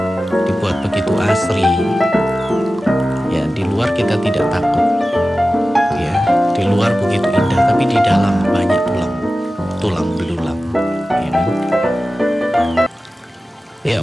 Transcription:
Already playing: F#2 A#4 E5
0.17 C5
0.31 F#3 G#3 A#3 E4 A#4 C#5
0.70 C#2
0.92 D#5
1.06 F#3 G#3 A#3 E4
1.28 A4 E5
1.42 F2
1.63 G5
1.78 F3 G3 A3 E4
2.00 E5
2.13 C2 A4 E5
2.50 F3 G3 A3 E4
2.82 D5
2.86 C2 C3 A#4 D#5
3.24 A#3 C4 D#4
3.62 F2
3.84 D5
4.00 G3 A3 D#4 F4
4.26 D#5
4.39 A#1 D3 A4 D#5
4.63 F5
4.77 A3 A#3 C4 D4 F5
5.01 D5
5.13 F1 A4 D5
5.38 F5
5.53 A3 A#3 C4 D4
5.75 F5 G#5
5.90 D2
6.14 G5
6.27 F3 C4 D4 C5 F5
6.65 G2 B3
6.86 D5
7.02 G3 B3 F4
7.23 D#5
7.33 A#4 D#5
7.37 C2 C3
7.57 F5
7.72 A#3 C4 D4 D#4 F4
7.96 F5
8.09 G1 G2
8.44 A#3 C4 D4 D#4 F4 D5
8.70 A4 D#5
8.86 B1
9.22 A3 B3 D#4
9.58 F#1
9.97 A3 B3 D#4
10.38 E2
10.74 E3 G3 D4 B4 E5
11.10 B1 D5 F#5
11.33 E5 G5
11.47 E3 G3 D4
11.72 C5 E5
11.83 B1 B4 D5
12.19 A3 B3 D4 B4 D5
12.41 B4 D5
12.54 E2 D5 F5
12.77 C5 E5

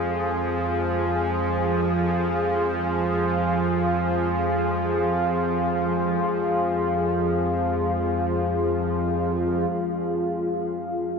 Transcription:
Already playing: F2 F3 F4 G#4 F5
9.70 F2 F3 G#4

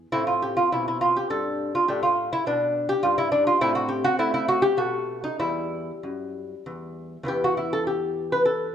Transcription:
0.12 A2 C4 E4
0.27 F4
0.42 G4
0.57 F4
0.72 B2 E4
0.88 E4
1.01 F4
1.16 G4
1.30 G2 A4
1.75 F4
1.88 A2 D4 G4
2.03 F4
2.33 E4
2.46 B2 D4
2.89 G4
3.03 G2 F4
3.18 E4
3.32 D4
3.47 F4
3.61 A2 C4 E4
3.75 F#4
3.89 G4
4.04 F#4
4.19 A3 E4
4.34 E4
4.48 F#4
4.62 G4
4.77 B2 A3 F#4
5.24 D#4
5.39 E2 G3 E4
6.03 F#2
6.66 E2
7.23 E2 E3 B3
7.28 G4
7.44 F#4
7.57 E4
7.73 A4
7.87 G4
8.32 B4
8.45 A4

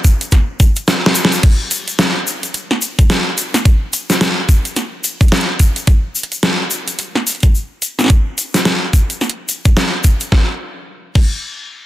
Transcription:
0.04 kick, closed hi-hat, shaker
0.21 closed hi-hat, shaker
0.31 kick, snare, closed hi-hat, shaker
0.60 kick, closed hi-hat, shaker
0.76 closed hi-hat, shaker
0.88 snare, closed hi-hat, shaker
1.06 snare
1.15 closed hi-hat, shaker
1.25 snare
1.32 closed hi-hat, shaker
1.43 kick, closed hi-hat, crash, shaker
1.71 closed hi-hat, shaker
1.88 closed hi-hat, shaker
1.99 snare, closed hi-hat, shaker
2.27 shaker
2.43 closed hi-hat, shaker
2.54 closed hi-hat, shaker
2.71 snare
2.82 closed hi-hat, shaker
2.99 kick, closed hi-hat, shaker
3.10 snare, shaker
3.38 closed hi-hat, shaker
3.54 snare, closed hi-hat, shaker
3.65 kick, closed hi-hat, shaker
3.93 closed hi-hat, shaker
4.10 snare, closed hi-hat, shaker
4.21 snare, closed hi-hat, shaker
4.49 kick, closed hi-hat, shaker
4.65 closed hi-hat, shaker
4.76 snare, closed hi-hat, shaker
5.04 closed hi-hat, shaker
5.21 kick, closed hi-hat, shaker
5.23 closed hi-hat
5.28 snare, closed hi-hat
5.32 closed hi-hat, shaker
5.37 closed hi-hat
5.41 closed hi-hat
5.59 kick, closed hi-hat, shaker
5.76 closed hi-hat, shaker
5.87 kick, closed hi-hat, shaker
6.15 shaker
6.23 closed hi-hat
6.32 closed hi-hat, shaker
6.43 snare, closed hi-hat, shaker
6.71 closed hi-hat, shaker
6.88 closed hi-hat, shaker
6.99 closed hi-hat, shaker
7.15 snare
7.27 closed hi-hat, shaker
7.29 closed hi-hat
7.32 closed hi-hat
7.35 closed hi-hat
7.40 kick, closed hi-hat, shaker
7.43 closed hi-hat
7.55 shaker
7.82 closed hi-hat, shaker
7.99 snare, shaker
8.01 snare
8.04 snare
8.06 snare
8.08 kick, snare, closed hi-hat, shaker
8.38 closed hi-hat, shaker
8.54 snare, closed hi-hat, shaker
8.65 snare, closed hi-hat, shaker
8.93 kick, closed hi-hat, shaker
9.10 closed hi-hat, shaker
9.21 snare, shaker
9.29 closed hi-hat
9.49 closed hi-hat, shaker
9.65 kick, closed hi-hat, shaker
9.76 snare, closed hi-hat, shaker
10.04 kick, closed hi-hat, shaker
10.20 closed hi-hat, shaker
10.32 kick, snare
11.15 kick, crash

